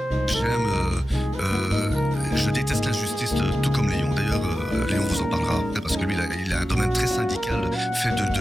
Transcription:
Already playing: C3 C5
0.10 C2 F3 G#3 D#4, kick, snare
0.30 C2 C3, kick, cross-stick, snare
0.34 A#4
0.51 snare
0.70 C2 F3 G#3 D#4, snare
0.91 kick, cross-stick, snare
1.10 C2 C3 F3 G#3 D#4, kick, snare
1.15 G#4
1.31 B4, snare
1.49 D2 B3 E4 F#4, snare
1.70 G#2 F3 A#3 D#4, kick, cross-stick, snare
1.90 C#2 C#3, kick, snare
1.95 A#4
2.10 snare
2.15 G#4
2.30 C#2 F3 A#3 D#4, cross-stick, snare
2.50 kick, snare
2.71 G#1 G#2 F3 A#3 D#4, kick, snare
2.91 snare
3.11 cross-stick, snare
3.30 C#2 F3 A#3 D#4, kick, snare
3.50 C#2 C#3, kick, cross-stick, snare
3.70 snare
3.90 C#2 F3 A#3 D#4, snare
4.11 kick, cross-stick, snare
4.30 G#1 G#2 F3 A#3 D#4, kick, snare
4.50 snare
4.57 B4
4.71 B1 A3 D4 E4, snare
4.90 B1 G#3 C#4 D#4, kick, cross-stick, snare
5.09 A#1 A#2, kick, snare
5.16 A#4
5.31 snare
5.49 A#1 G#3 C#4 D#4, cross-stick, snare
5.70 kick, snare
5.88 F2 F3 G#3 C#4 D#4 A#4, kick, snare
5.97 G#4
6.10 snare
6.30 cross-stick, snare
6.50 A#1 F#3 C#4, kick, snare
6.69 A#1 A#2, kick, cross-stick, snare
6.76 F#4
6.90 snare
7.09 A#1 F#3 C#4 F4, snare
7.30 kick, cross-stick, snare
7.35 A#4
7.50 A#1 A#2 F#3 C#4 F4, kick, snare
7.71 snare
7.75 F#5
7.91 snare
8.09 A#1 F#3 A#3 C4, kick, cross-stick, snare
8.29 G#1 G#2, kick, snare
8.35 F5

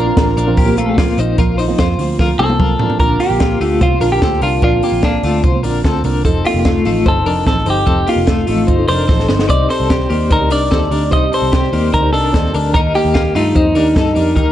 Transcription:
Already playing: A#1 A#3 D4 A#4 F5 C6
0.06 A#3 C4 F4
0.17 A1, kick, snare, hi-hat pedal, open hi-hat
0.36 A#1 D4 A#4, hi-hat pedal, open hi-hat
0.47 A#2 F3 A#3 C4 F4
0.57 A#3 G4, kick, hi-hat pedal, open hi-hat
0.66 A#3 C4 F4
0.77 A3 F4, hi-hat pedal, open hi-hat
0.97 F3 A#3 C4 F4, kick, snare, hi-hat pedal, open hi-hat
1.18 A#1 D#4 C5, hi-hat pedal, open hi-hat
1.38 A#1 F3 A#3 C4 F4 A#4, kick, closed hi-hat
1.58 D#4 C5, open hi-hat
1.68 A#2 F3 A#3 C4 F4
1.78 F2 F4 C5, kick, snare, closed hi-hat
1.98 D2 F3 A#3 C4 F4, open hi-hat
2.18 F3 A#3 C4 F4 A#4, kick, snare
2.39 C2 C4 A4, high tom
2.49 A#3 C4 F4, high tom
2.60 F4 A#4, kick, mid tom
2.79 F3 A#3 C4 D4 F4 A#4, floor tom
2.90 floor tom
2.99 A#1 A#2 D3 A#3 C4 D4 F4 A#4, kick, closed hi-hat
3.20 A#3 G4, open hi-hat
3.30 A#1
3.40 A#3 F4, kick, snare, closed hi-hat
3.61 D2 D3 A3 A#3 C4 F4, open hi-hat
3.81 C2 F4 C5, kick, closed hi-hat
3.91 A#3 C4
4.00 A#1 D3 A#3 C4 D4 F4 A#4, open hi-hat
4.12 G4
4.21 D2 D3 A#3 C4 F4 A4, kick, snare, closed hi-hat
4.41 C2 D3 A#3 C4 D4 F4 A#4, open hi-hat
4.62 A#1 A#2 D3 A#3 C4 D4 F4 A#4, kick, closed hi-hat
4.83 A#3 G4, open hi-hat
4.92 A#1
5.03 A#3 D4 F4, kick, snare, closed hi-hat
5.23 D2 D3 A3 A#3 C4 F4, open hi-hat
5.43 C2 F4 C5, kick, closed hi-hat
5.53 A#3 C4 F4
5.63 A#1 D3 A#3 C4 D4 F4 A#4, open hi-hat
5.83 D2 D3 A#3 C4 F4 A4, kick, snare, closed hi-hat
6.04 C2 D3 A#3 C4 D4 F4 A#4, open hi-hat
6.24 F1 F3 C4 D#4 A4, kick, closed hi-hat
6.45 A#3 F4 G4, open hi-hat
6.54 F1
6.65 A3 F4, kick, snare, closed hi-hat
6.84 A1 F3 A3 C4 D#4 F4 A4, open hi-hat
7.06 G1 D#4 A4 C5, kick, closed hi-hat
7.16 C4 D#4 A4
7.25 F1 F3 C4 D4 D#4 A4 A#4, open hi-hat
7.45 A1 F3 C4 D#4 A4, kick, snare, closed hi-hat
7.65 G1 F3 C4 D#4 A4 C5, open hi-hat
7.70 G4
7.86 F1 F3 C4 D#4 A4, kick, closed hi-hat
8.07 A#3 F4 G4, open hi-hat
8.16 F1
8.27 A3 F4, kick, snare, closed hi-hat
8.47 A1 F3 A3 C4 D#4 F4 A4, open hi-hat
8.67 G1 D#4 C5, kick, closed hi-hat
8.78 C4 D#4 A4
8.88 F1 F3 C4 D4 D#4 A4 A#4 C5, open hi-hat
9.08 A1 F3 C4 D#4 A4, kick, snare
9.20 snare
9.28 G1 F3 C4 D#4 A4 C5, snare
9.39 snare
9.49 C2 C3 G3 C4 D#4 G4 C5 D5, kick, closed hi-hat
9.69 C4 A4 C5, open hi-hat
9.80 C2
9.90 C4 G4, kick, snare, closed hi-hat
10.09 D#2 A#3 C4 D#4 G4 D5, open hi-hat
10.31 D2 D#4 A#4 C5, kick, closed hi-hat
10.40 C4 D#4 G4 D5
10.50 C2 C4 D4 D#4 G4 A#4 D5, open hi-hat
10.70 D#2 C4 D#4 G4 A4 D5, kick, snare
10.90 D2 C4 D4 D#4 G4 A#4 D5, open hi-hat
11.10 C2 C3 G3 C4 D#4 G4 C5 D5 D#5, kick, closed hi-hat
11.32 C4 A4 C5, open hi-hat
11.42 C2
11.52 C4 G4, kick, snare, closed hi-hat
11.71 D#2 A#3 C4 D#4 G4 D5, open hi-hat
11.93 D2 D#4 A#4 C5, kick, closed hi-hat
12.02 C4 D#4 G4 D5
12.12 C2 C4 D4 D#4 G4 A4 A#4 D5, open hi-hat
12.32 D#2 C4 D#4 G4 A4 D5, kick, snare, closed hi-hat
12.52 D2 C4 D4 D#4 G4 A#4 D5, open hi-hat
12.72 D#2 D#3 G3 A#3 D#4 G4 A#4, kick, closed hi-hat
12.76 D#4
12.95 A#3 G4, open hi-hat
13.05 D#2
13.14 A#3 F4, kick, snare, closed hi-hat
13.33 G2 G3 A3 A#3 D#4 F4 G4, open hi-hat
13.55 F2 D#4 C5, kick, closed hi-hat
13.63 A#3 D#4 G4
13.75 D#2 G3 A#3 D4 D#4 G4 A#4, open hi-hat
13.94 G2 G3 A#3 D#4 G4 A4, kick, snare, closed hi-hat
14.15 F2 G3 A#3 D4 D#4 G4 A#4, open hi-hat
14.35 D#2 D#3 G3 A#3 D#4 G4 A#4, kick, closed hi-hat

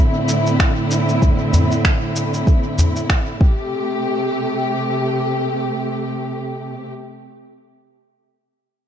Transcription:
Already playing: A2 D3 C4 E4
0.28 shaker
0.46 shaker
0.60 finger snap, kick, shaker
0.91 shaker
1.09 shaker
1.22 kick, udu, shaker
1.53 udu, shaker
1.71 shaker
1.85 finger snap, kick, shaker
2.16 shaker
2.34 shaker
2.47 kick, shaker
2.78 udu, shaker
2.96 shaker
3.09 finger snap, kick, shaker
3.41 C3 A3 G4, kick

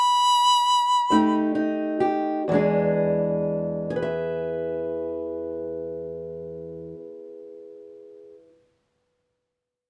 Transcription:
Already playing: B5
1.10 F2 A3 D#4 G4
1.55 D#4
2.00 G4
2.48 E2 E3 G#3
2.53 D4 G#4
3.90 G#4
3.96 B4
4.02 E5

